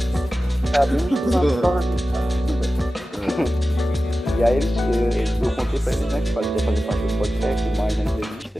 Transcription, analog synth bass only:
Already playing: B1
0.32 B1
1.30 D2
1.63 B1
3.45 D2
4.27 A1
5.59 A1
6.58 C#2
6.91 A1

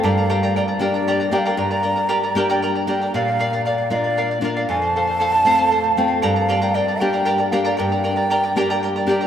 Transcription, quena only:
0.07 F5
0.57 D5
0.83 D5
1.34 F5 G5
1.59 A#5
2.89 G5
3.15 F5
3.65 D5
3.93 D#5
3.97 D5
4.44 F5
4.69 G#5
4.87 A5
5.97 G5
6.23 F5
6.75 D5
7.01 G5
7.52 F5
7.78 G5
9.09 G5

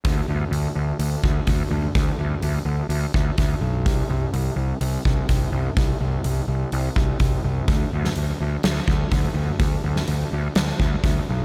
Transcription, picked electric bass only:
0.05 D2
0.28 D2
0.51 D2
0.75 D2
0.99 D2
1.24 D2
1.47 D2
1.71 D2
1.96 D2
2.19 D2
2.43 D2
2.65 D2
2.89 D2
3.14 D2
3.38 D2
3.61 B1
3.86 C2
4.10 C2
4.34 C2
4.56 C2
4.81 C2
5.05 C2
5.29 C2
5.52 C2
5.77 C2
6.01 C2
6.25 C2
6.48 C2
6.72 C2
6.96 C2
7.20 C2
7.44 C2
7.68 D2
7.93 D2
8.16 D2
8.40 D2
8.64 D2
8.88 D2
9.11 D2
9.34 D2
9.60 D2
9.84 D2
10.08 D2
10.32 D2
10.56 D2
10.80 D2
11.03 D2
11.29 B1

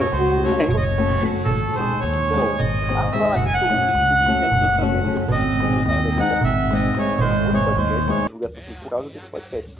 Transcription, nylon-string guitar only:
0.44 A3 C#4 F#4 A4
0.98 A3 C#4 F#4 A4
1.21 A3 C#4 F#4 A4
1.78 G#3 C4 D#4 G#4
2.35 G#3 C4 D#4 G#4
2.89 G#3 C4 D#4 G#4
3.14 G#3 C4 D#4 G#4
3.70 A3 C#4 F#4 A4
4.27 A3 C#4 F#4 A4
4.81 A3 C#4 F#4 A4
5.05 A3 C#4 F#4 A4
5.61 G#3 C4 D#4 G#4
6.18 G#3 C4 D#4 G#4
6.72 G#3 C4 D#4 G#4
6.96 G#3 C4 D#4 G#4
7.52 G#3 C4 D#4 G#4
8.07 G#3 C4 D#4 G#4

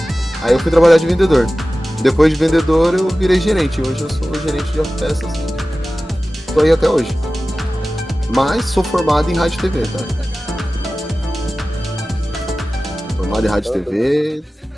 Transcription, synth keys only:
Already playing: G3 B3 C4 A4
0.48 G3 B3 C4 A4
0.84 G3 B3 C4 A4
1.22 G3 B3 C4 A4
2.48 F3 D4 E4 A4
2.84 F3 D4 E4 A4
3.22 F3 D4 E4 A4
4.48 F3 D4 E4 A4
4.84 F3 D4 E4 A4
5.22 F3 D4 E4 A4
6.48 G3 B3 C4 A4
6.84 G3 B3 C4 A4
7.22 G3 B3 C4 A4
8.48 G3 B3 C4 A4
8.84 G3 B3 C4 A4
9.22 G3 B3 C4 A4
10.48 F3 D4 E4 A4
10.84 F3 D4 E4 A4
11.22 F3 D4 E4 A4
12.48 F3 D4 E4 A4
12.84 F3 D4 E4 A4
13.23 F3 D4 E4 A4
13.34 F3 D4 E4 G4
13.48 F3 D4 E4 B4

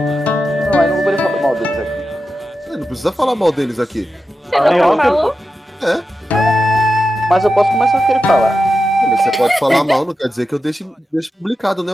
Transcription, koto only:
Already playing: D3 E3
0.26 A3
0.73 D4
1.18 E4
1.65 A4
6.31 A2
8.24 G3

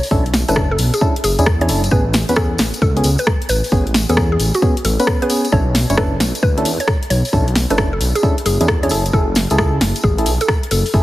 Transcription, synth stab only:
0.11 C#4 D4 E4 A4
0.48 C#4 D4 E4 A4
0.56 C#4 E4 A4
1.01 C#4 D4 E4 A4
1.39 C#4 D4 E4 G#4
1.61 C#4 D4 E4 G#4
1.69 C#4 D4 E4 A4
1.92 B3 C#4 G#4
2.29 B3 C#4 B4
2.37 B3 C#4 G#4
2.97 B3 C#4 G#4
3.72 B3 C#4 G#4
4.09 B3 C#4 G#4
4.17 C#4 G#4
4.62 B3 C#4 G#4
5.00 B3 C#4 B4
5.22 B3 C#4 G#4
5.30 B3 C#4 G#4
5.52 C#4 D4 E4 A4
5.90 C#4 D4 E4 C#5
5.97 C#4 D4 E4 A4
6.58 C#4 D4 E4 A4
7.33 C#4 D4 E4 A4
7.70 C#4 D4 E4 A4
8.23 C#4 D4 E4 A4
8.60 C#4 D4 E4 G#4
8.83 C#4 D4 E4 G#4
8.91 E4 G#4 A4
9.13 E4 G#4 A4
9.51 E4 G#4 A4
10.18 E4 G#4 A4
10.94 E4 G#4 A4

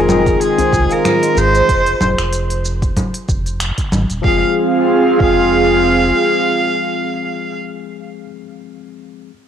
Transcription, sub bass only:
Already playing: F1
0.73 C2
1.37 G#1
1.69 F1
2.01 F1
2.18 F1
3.28 F1
3.92 G#1
4.10 D#1
4.24 F1
5.20 F1

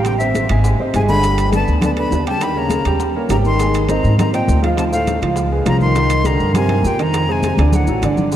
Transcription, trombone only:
0.04 C3
0.19 G2
0.94 C3
1.09 D3
1.54 D3
1.84 D3
1.97 D3
2.26 C#3
2.40 D#3
2.56 C#3
3.29 C#3
3.44 D#3
3.88 D#3
4.17 D#3
4.32 A#2
4.61 G#2
4.77 C3
4.92 A2
5.68 C#3
5.83 D#3
6.27 D3
6.57 C3
6.86 A#2
7.00 D#3
7.31 C3
7.74 A2

